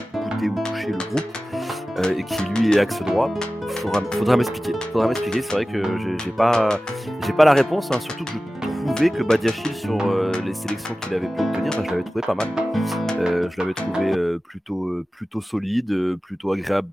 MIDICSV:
0, 0, Header, 1, 4, 480
1, 0, Start_track
1, 0, Key_signature, 0, "minor"
1, 0, Tempo, 345026
1, 434, Time_signature, 4, 2, 24, 8
1, 19701, End_track
2, 0, Start_track
2, 0, Title_t, "Nylon-string guitar"
2, 0, Program_c, 0, 24
2, 192, Note_on_c, 0, 62, 79
2, 192, Note_on_c, 0, 64, 53
2, 205, Note_on_c, 0, 60, 45
2, 213, Note_on_c, 0, 57, 39
2, 283, Note_off_c, 0, 60, 0
2, 299, Note_on_c, 0, 60, 74
2, 313, Note_off_c, 0, 62, 0
2, 410, Note_off_c, 0, 60, 0
2, 423, Note_off_c, 0, 64, 0
2, 426, Note_on_c, 0, 45, 62
2, 428, Note_on_c, 0, 60, 77
2, 433, Note_off_c, 0, 57, 0
2, 787, Note_on_c, 0, 64, 79
2, 1149, Note_off_c, 0, 64, 0
2, 1157, Note_on_c, 0, 68, 72
2, 1269, Note_off_c, 0, 60, 0
2, 1274, Note_off_c, 0, 68, 0
2, 1293, Note_on_c, 0, 69, 75
2, 1530, Note_off_c, 0, 69, 0
2, 1530, Note_on_c, 0, 68, 67
2, 1790, Note_off_c, 0, 68, 0
2, 1790, Note_on_c, 0, 65, 75
2, 1867, Note_off_c, 0, 45, 0
2, 1873, Note_on_c, 0, 47, 48
2, 1897, Note_off_c, 0, 65, 0
2, 1897, Note_on_c, 0, 64, 80
2, 2108, Note_off_c, 0, 47, 0
2, 2112, Note_off_c, 0, 64, 0
2, 2114, Note_on_c, 0, 48, 51
2, 2128, Note_on_c, 0, 64, 69
2, 2252, Note_off_c, 0, 64, 0
2, 2252, Note_on_c, 0, 65, 81
2, 2352, Note_on_c, 0, 50, 60
2, 2353, Note_off_c, 0, 48, 0
2, 2603, Note_off_c, 0, 65, 0
2, 2612, Note_on_c, 0, 64, 67
2, 2730, Note_off_c, 0, 64, 0
2, 2730, Note_on_c, 0, 65, 78
2, 3092, Note_on_c, 0, 62, 75
2, 3201, Note_off_c, 0, 65, 0
2, 3206, Note_on_c, 0, 64, 79
2, 3320, Note_off_c, 0, 64, 0
2, 3325, Note_on_c, 0, 65, 78
2, 3541, Note_off_c, 0, 62, 0
2, 3547, Note_on_c, 0, 59, 39
2, 3676, Note_off_c, 0, 59, 0
2, 3676, Note_on_c, 0, 62, 32
2, 3778, Note_on_c, 0, 48, 44
2, 4008, Note_off_c, 0, 50, 0
2, 4024, Note_on_c, 0, 50, 55
2, 4027, Note_off_c, 0, 48, 0
2, 4033, Note_off_c, 0, 65, 0
2, 4050, Note_on_c, 0, 65, 85
2, 4162, Note_off_c, 0, 65, 0
2, 4188, Note_on_c, 0, 64, 72
2, 4270, Note_off_c, 0, 50, 0
2, 4273, Note_off_c, 0, 64, 0
2, 4277, Note_off_c, 0, 62, 0
2, 4278, Note_on_c, 0, 40, 59
2, 4289, Note_on_c, 0, 64, 87
2, 4523, Note_on_c, 0, 56, 44
2, 4643, Note_off_c, 0, 64, 0
2, 4666, Note_on_c, 0, 68, 84
2, 5012, Note_off_c, 0, 68, 0
2, 5031, Note_on_c, 0, 71, 86
2, 5131, Note_off_c, 0, 71, 0
2, 5131, Note_on_c, 0, 72, 87
2, 5365, Note_off_c, 0, 72, 0
2, 5381, Note_on_c, 0, 71, 77
2, 5486, Note_on_c, 0, 64, 40
2, 5625, Note_off_c, 0, 71, 0
2, 5625, Note_on_c, 0, 69, 78
2, 5708, Note_off_c, 0, 56, 0
2, 5725, Note_on_c, 0, 56, 49
2, 5733, Note_off_c, 0, 69, 0
2, 5752, Note_on_c, 0, 68, 85
2, 5977, Note_off_c, 0, 68, 0
2, 5992, Note_on_c, 0, 68, 84
2, 6097, Note_off_c, 0, 68, 0
2, 6122, Note_on_c, 0, 69, 85
2, 6175, Note_off_c, 0, 56, 0
2, 6188, Note_off_c, 0, 40, 0
2, 6205, Note_on_c, 0, 40, 58
2, 6459, Note_off_c, 0, 69, 0
2, 6464, Note_on_c, 0, 68, 80
2, 6574, Note_off_c, 0, 68, 0
2, 6591, Note_on_c, 0, 69, 84
2, 6939, Note_off_c, 0, 69, 0
2, 6943, Note_off_c, 0, 64, 0
2, 6948, Note_on_c, 0, 65, 64
2, 6954, Note_on_c, 0, 64, 79
2, 6982, Note_off_c, 0, 65, 0
2, 6993, Note_off_c, 0, 64, 0
2, 7010, Note_on_c, 0, 64, 72
2, 7044, Note_on_c, 0, 65, 70
2, 7160, Note_off_c, 0, 64, 0
2, 7165, Note_off_c, 0, 65, 0
2, 7165, Note_on_c, 0, 68, 85
2, 7635, Note_off_c, 0, 40, 0
2, 7640, Note_on_c, 0, 41, 45
2, 7882, Note_off_c, 0, 41, 0
2, 7887, Note_on_c, 0, 44, 54
2, 8124, Note_on_c, 0, 45, 59
2, 8129, Note_off_c, 0, 44, 0
2, 8129, Note_off_c, 0, 68, 0
2, 8155, Note_on_c, 0, 69, 83
2, 8865, Note_off_c, 0, 69, 0
2, 8873, Note_on_c, 0, 71, 77
2, 9104, Note_off_c, 0, 71, 0
2, 9118, Note_on_c, 0, 72, 88
2, 9366, Note_off_c, 0, 72, 0
2, 9366, Note_on_c, 0, 71, 84
2, 9569, Note_off_c, 0, 45, 0
2, 9575, Note_on_c, 0, 47, 48
2, 9588, Note_off_c, 0, 71, 0
2, 9588, Note_on_c, 0, 69, 80
2, 9809, Note_off_c, 0, 47, 0
2, 9814, Note_on_c, 0, 48, 52
2, 9822, Note_off_c, 0, 69, 0
2, 9837, Note_on_c, 0, 69, 80
2, 10050, Note_off_c, 0, 48, 0
2, 10055, Note_on_c, 0, 50, 64
2, 10066, Note_on_c, 0, 53, 42
2, 10067, Note_off_c, 0, 69, 0
2, 10074, Note_on_c, 0, 65, 81
2, 10322, Note_on_c, 0, 64, 64
2, 10547, Note_off_c, 0, 65, 0
2, 10565, Note_on_c, 0, 65, 72
2, 11032, Note_off_c, 0, 64, 0
2, 11494, Note_off_c, 0, 53, 0
2, 11511, Note_on_c, 0, 53, 48
2, 11755, Note_off_c, 0, 65, 0
2, 11777, Note_on_c, 0, 62, 72
2, 11894, Note_on_c, 0, 60, 68
2, 11954, Note_off_c, 0, 50, 0
2, 11958, Note_off_c, 0, 53, 0
2, 11974, Note_off_c, 0, 60, 0
2, 11993, Note_on_c, 0, 40, 60
2, 11994, Note_on_c, 0, 60, 81
2, 12000, Note_off_c, 0, 62, 0
2, 12003, Note_on_c, 0, 56, 40
2, 12347, Note_off_c, 0, 60, 0
2, 12350, Note_on_c, 0, 64, 80
2, 12701, Note_off_c, 0, 64, 0
2, 12707, Note_on_c, 0, 68, 81
2, 12825, Note_off_c, 0, 68, 0
2, 12833, Note_on_c, 0, 69, 75
2, 13085, Note_off_c, 0, 69, 0
2, 13085, Note_on_c, 0, 68, 71
2, 13325, Note_on_c, 0, 65, 75
2, 13425, Note_off_c, 0, 40, 0
2, 13431, Note_on_c, 0, 41, 48
2, 13435, Note_off_c, 0, 65, 0
2, 13440, Note_off_c, 0, 68, 0
2, 13440, Note_on_c, 0, 64, 76
2, 13665, Note_off_c, 0, 41, 0
2, 13671, Note_on_c, 0, 44, 54
2, 13686, Note_on_c, 0, 62, 70
2, 13885, Note_off_c, 0, 56, 0
2, 13907, Note_off_c, 0, 44, 0
2, 13911, Note_on_c, 0, 45, 66
2, 13912, Note_off_c, 0, 64, 0
2, 13915, Note_off_c, 0, 62, 0
2, 13923, Note_on_c, 0, 52, 42
2, 13931, Note_on_c, 0, 64, 70
2, 13935, Note_on_c, 0, 57, 41
2, 13941, Note_on_c, 0, 60, 44
2, 14147, Note_off_c, 0, 60, 0
2, 14164, Note_on_c, 0, 60, 43
2, 15329, Note_off_c, 0, 52, 0
2, 15345, Note_on_c, 0, 52, 51
2, 15584, Note_off_c, 0, 57, 0
2, 15591, Note_off_c, 0, 60, 0
2, 15594, Note_off_c, 0, 64, 0
2, 15601, Note_on_c, 0, 57, 40
2, 15610, Note_on_c, 0, 60, 40
2, 15623, Note_on_c, 0, 64, 40
2, 15793, Note_off_c, 0, 52, 0
2, 15801, Note_off_c, 0, 57, 0
2, 15803, Note_off_c, 0, 45, 0
2, 15806, Note_off_c, 0, 60, 0
2, 15819, Note_on_c, 0, 45, 69
2, 15826, Note_off_c, 0, 64, 0
2, 15826, Note_on_c, 0, 52, 78
2, 15830, Note_on_c, 0, 57, 78
2, 15841, Note_on_c, 0, 60, 80
2, 15843, Note_on_c, 0, 64, 91
2, 16287, Note_off_c, 0, 64, 0
2, 16288, Note_off_c, 0, 45, 0
2, 16292, Note_off_c, 0, 52, 0
2, 16294, Note_off_c, 0, 57, 0
2, 16295, Note_off_c, 0, 60, 0
2, 16303, Note_on_c, 0, 64, 51
2, 16311, Note_on_c, 0, 60, 54
2, 16322, Note_on_c, 0, 57, 41
2, 16764, Note_off_c, 0, 60, 0
2, 16765, Note_off_c, 0, 57, 0
2, 16769, Note_off_c, 0, 64, 0
2, 17245, Note_on_c, 0, 52, 50
2, 17256, Note_on_c, 0, 60, 58
2, 17257, Note_on_c, 0, 57, 51
2, 17267, Note_on_c, 0, 64, 52
2, 17463, Note_off_c, 0, 64, 0
2, 17476, Note_off_c, 0, 60, 0
2, 17479, Note_off_c, 0, 52, 0
2, 17480, Note_on_c, 0, 64, 56
2, 17484, Note_off_c, 0, 57, 0
2, 17493, Note_on_c, 0, 60, 52
2, 17501, Note_on_c, 0, 57, 50
2, 17715, Note_off_c, 0, 64, 0
2, 17716, Note_off_c, 0, 57, 0
2, 17717, Note_off_c, 0, 60, 0
2, 17721, Note_on_c, 0, 45, 77
2, 17723, Note_on_c, 0, 52, 90
2, 17733, Note_on_c, 0, 57, 78
2, 17734, Note_on_c, 0, 60, 89
2, 17742, Note_on_c, 0, 64, 80
2, 18177, Note_off_c, 0, 64, 0
2, 18187, Note_off_c, 0, 60, 0
2, 18194, Note_off_c, 0, 45, 0
2, 18194, Note_on_c, 0, 64, 56
2, 18195, Note_off_c, 0, 52, 0
2, 18200, Note_off_c, 0, 57, 0
2, 18203, Note_on_c, 0, 60, 58
2, 18216, Note_on_c, 0, 57, 44
2, 18665, Note_off_c, 0, 57, 0
2, 18669, Note_off_c, 0, 64, 0
2, 18670, Note_off_c, 0, 60, 0
2, 19161, Note_on_c, 0, 52, 57
2, 19169, Note_on_c, 0, 57, 59
2, 19173, Note_on_c, 0, 60, 62
2, 19184, Note_on_c, 0, 64, 59
2, 19391, Note_off_c, 0, 52, 0
2, 19394, Note_off_c, 0, 64, 0
2, 19395, Note_off_c, 0, 57, 0
2, 19397, Note_off_c, 0, 60, 0
2, 19411, Note_on_c, 0, 64, 58
2, 19420, Note_on_c, 0, 60, 49
2, 19428, Note_on_c, 0, 57, 42
2, 19632, Note_off_c, 0, 60, 0
2, 19632, Note_on_c, 0, 43, 87
2, 19635, Note_off_c, 0, 64, 0
2, 19641, Note_on_c, 0, 48, 80
2, 19643, Note_off_c, 0, 57, 0
2, 19646, Note_on_c, 0, 55, 87
2, 19648, Note_on_c, 0, 60, 88
2, 19654, Note_on_c, 0, 62, 86
2, 19701, Note_off_c, 0, 43, 0
2, 19701, Note_off_c, 0, 48, 0
2, 19701, Note_off_c, 0, 55, 0
2, 19701, Note_off_c, 0, 60, 0
2, 19701, Note_off_c, 0, 62, 0
2, 19701, End_track
3, 0, Start_track
3, 0, Title_t, "Muted nylon-string guitar strokes"
3, 16776, Note_on_c, 9, 29, 70
3, 16915, Note_off_c, 9, 29, 0
3, 18677, Note_on_c, 9, 29, 66
3, 18816, Note_off_c, 9, 29, 0
3, 19701, End_track
4, 0, Start_track
4, 0, Title_t, "Drums"
4, 914, Note_on_c, 9, 39, 76
4, 1053, Note_off_c, 9, 39, 0
4, 1398, Note_on_c, 9, 39, 74
4, 1537, Note_off_c, 9, 39, 0
4, 1636, Note_on_c, 9, 39, 71
4, 1775, Note_off_c, 9, 39, 0
4, 1878, Note_on_c, 9, 39, 76
4, 2017, Note_off_c, 9, 39, 0
4, 2835, Note_on_c, 9, 39, 76
4, 2974, Note_off_c, 9, 39, 0
4, 3319, Note_on_c, 9, 39, 71
4, 3458, Note_off_c, 9, 39, 0
4, 3562, Note_on_c, 9, 39, 76
4, 3701, Note_off_c, 9, 39, 0
4, 3792, Note_on_c, 9, 39, 74
4, 3931, Note_off_c, 9, 39, 0
4, 4756, Note_on_c, 9, 39, 73
4, 4895, Note_off_c, 9, 39, 0
4, 5241, Note_on_c, 9, 39, 73
4, 5381, Note_off_c, 9, 39, 0
4, 5486, Note_on_c, 9, 39, 76
4, 5625, Note_off_c, 9, 39, 0
4, 5734, Note_on_c, 9, 39, 77
4, 5873, Note_off_c, 9, 39, 0
4, 6700, Note_on_c, 9, 39, 77
4, 6839, Note_off_c, 9, 39, 0
4, 7176, Note_on_c, 9, 39, 68
4, 7315, Note_off_c, 9, 39, 0
4, 7411, Note_on_c, 9, 39, 78
4, 7551, Note_off_c, 9, 39, 0
4, 7655, Note_on_c, 9, 39, 76
4, 7794, Note_off_c, 9, 39, 0
4, 8621, Note_on_c, 9, 39, 81
4, 8760, Note_off_c, 9, 39, 0
4, 9092, Note_on_c, 9, 39, 71
4, 9232, Note_off_c, 9, 39, 0
4, 9335, Note_on_c, 9, 39, 77
4, 9474, Note_off_c, 9, 39, 0
4, 9566, Note_on_c, 9, 39, 74
4, 9705, Note_off_c, 9, 39, 0
4, 10538, Note_on_c, 9, 39, 79
4, 10677, Note_off_c, 9, 39, 0
4, 11028, Note_on_c, 9, 39, 71
4, 11168, Note_off_c, 9, 39, 0
4, 11269, Note_on_c, 9, 39, 69
4, 11408, Note_off_c, 9, 39, 0
4, 11509, Note_on_c, 9, 39, 76
4, 11648, Note_off_c, 9, 39, 0
4, 12478, Note_on_c, 9, 39, 83
4, 12617, Note_off_c, 9, 39, 0
4, 12950, Note_on_c, 9, 39, 71
4, 13089, Note_off_c, 9, 39, 0
4, 13191, Note_on_c, 9, 39, 78
4, 13330, Note_off_c, 9, 39, 0
4, 13428, Note_on_c, 9, 39, 74
4, 13567, Note_off_c, 9, 39, 0
4, 14384, Note_on_c, 9, 39, 79
4, 14523, Note_off_c, 9, 39, 0
4, 14866, Note_on_c, 9, 39, 76
4, 15006, Note_off_c, 9, 39, 0
4, 15102, Note_on_c, 9, 39, 76
4, 15241, Note_off_c, 9, 39, 0
4, 15339, Note_on_c, 9, 39, 74
4, 15478, Note_off_c, 9, 39, 0
4, 16304, Note_on_c, 9, 39, 89
4, 16443, Note_off_c, 9, 39, 0
4, 17259, Note_on_c, 9, 39, 83
4, 17398, Note_off_c, 9, 39, 0
4, 18213, Note_on_c, 9, 39, 89
4, 18352, Note_off_c, 9, 39, 0
4, 19162, Note_on_c, 9, 39, 84
4, 19301, Note_off_c, 9, 39, 0
4, 19701, End_track
0, 0, End_of_file